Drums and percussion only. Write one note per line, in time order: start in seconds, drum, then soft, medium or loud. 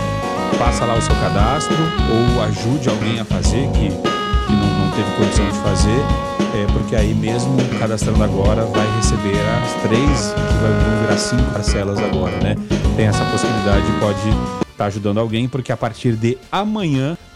0.08 closed hi-hat soft
0.23 snare soft
0.23 closed hi-hat medium
0.37 closed hi-hat medium
0.52 snare loud
0.66 kick loud
0.66 closed hi-hat soft
0.81 closed hi-hat medium
0.95 closed hi-hat medium
1.10 kick loud
1.10 closed hi-hat loud
1.26 closed hi-hat soft
1.39 kick medium
1.39 closed hi-hat medium
1.55 closed hi-hat soft
1.70 snare loud
1.84 closed hi-hat soft
1.99 kick loud
1.99 open hi-hat medium
2.14 closed hi-hat medium
2.28 kick medium
2.28 closed hi-hat loud
2.58 snare soft
2.58 closed hi-hat medium
2.71 closed hi-hat medium
2.88 snare loud
3.00 closed hi-hat soft
3.15 closed hi-hat medium
3.29 snare soft
3.29 closed hi-hat medium
3.44 kick loud
3.44 closed hi-hat loud
3.60 closed hi-hat soft
3.73 kick medium
3.73 closed hi-hat medium
3.90 closed hi-hat medium
4.05 snare loud
4.33 kick loud
4.33 open hi-hat medium
4.48 closed hi-hat medium
4.63 closed hi-hat medium
4.92 snare soft
4.92 closed hi-hat medium
5.06 closed hi-hat medium
5.22 snare loud
5.35 kick loud
5.35 closed hi-hat soft
5.50 closed hi-hat medium
5.65 snare soft
5.65 closed hi-hat medium
5.79 kick loud
5.79 closed hi-hat loud
5.96 closed hi-hat soft
6.09 kick medium
6.09 closed hi-hat medium
6.25 closed hi-hat medium
6.39 snare loud
6.53 closed hi-hat soft
6.68 kick loud
6.68 open hi-hat medium
6.83 closed hi-hat medium
6.98 kick medium
6.98 closed hi-hat loud
7.28 snare soft
7.28 closed hi-hat medium
7.43 closed hi-hat medium
7.58 snare loud
7.72 closed hi-hat soft
7.86 closed hi-hat medium
8.01 snare soft
8.01 closed hi-hat medium
8.15 kick loud
8.15 closed hi-hat loud
8.31 closed hi-hat soft
8.45 kick medium
8.45 closed hi-hat medium
8.61 closed hi-hat medium
8.76 snare loud
8.90 closed hi-hat soft
9.04 kick loud
9.04 open hi-hat medium
9.19 closed hi-hat medium
9.34 closed hi-hat loud
9.49 closed hi-hat soft
9.64 snare soft
9.64 closed hi-hat medium
9.78 closed hi-hat medium
9.94 snare loud
10.07 kick medium
10.07 closed hi-hat soft
10.22 closed hi-hat medium
10.37 snare soft
10.37 closed hi-hat medium
10.50 kick loud
10.50 closed hi-hat loud
10.66 closed hi-hat soft
10.80 kick loud
10.80 closed hi-hat medium
10.96 closed hi-hat medium
11.10 snare loud
11.38 kick loud
11.38 open hi-hat medium
11.54 closed hi-hat medium
11.67 kick medium
12.71 snare medium
12.84 kick loud
12.84 closed hi-hat loud
13.00 closed hi-hat soft
13.13 closed hi-hat medium
13.29 closed hi-hat medium
13.43 snare loud
13.57 closed hi-hat medium
13.72 kick medium
13.72 open hi-hat medium
13.87 closed hi-hat medium
14.01 closed hi-hat medium
14.17 closed hi-hat medium
14.31 kick medium
14.31 closed hi-hat medium
14.46 closed hi-hat medium